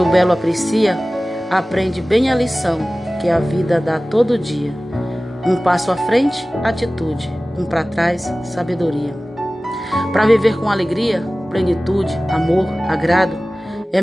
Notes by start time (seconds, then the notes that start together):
0.03 A2 C#5 E5 A5
0.57 E3 A3 C#4
0.85 F#5
0.98 E5
1.12 C#5
1.69 E1 E2
1.98 B2
2.25 D3 E5
2.54 F#5
2.80 G#3 G#5
3.07 E5
3.32 D1 D2 F#4 D5
3.62 A2
3.88 D3
4.40 F#3
4.92 B1 B2
5.18 F#3
5.43 D4 F#5
5.70 G#5
5.97 F#4 A5
6.24 F#5
6.52 E1 E2 G#4 E5
6.81 B2
7.10 D3
7.67 G#3
8.24 B1 B2 D5 F#5
8.53 F#3
8.82 D4
9.37 F#4 A5
9.64 B5
9.92 F#1 F#2 A5 C#6
10.22 C#3
10.49 E3
11.02 A3
11.54 E1 E2
11.80 B2
12.03 D3 E5
12.29 F#5
12.57 G#3
12.78 A5
12.84 G#5
13.09 A1 A2 C#5 A5
13.38 E3
13.65 G#3